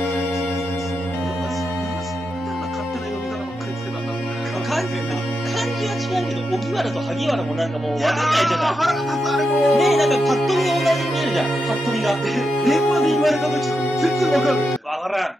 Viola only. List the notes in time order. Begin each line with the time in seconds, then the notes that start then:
Already playing: C#4
1.14 C4
2.31 C4
3.59 C#4
8.80 G#4
10.54 C5
11.12 A#4
12.22 G#4
13.32 F#4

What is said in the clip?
漢字難しい。名字、名字ってなんであんな勝手な読み方ばっかりつけたんだろうね。漢漢字は違うけど、荻原と萩原もなんかもう分かんないじゃいやーな腹が立つ、あれもい。ねえ、なんかパッと見が同じに見えるじゃん。パッと見が。で、電話で言われた時とかもう全然わかんない。分からん。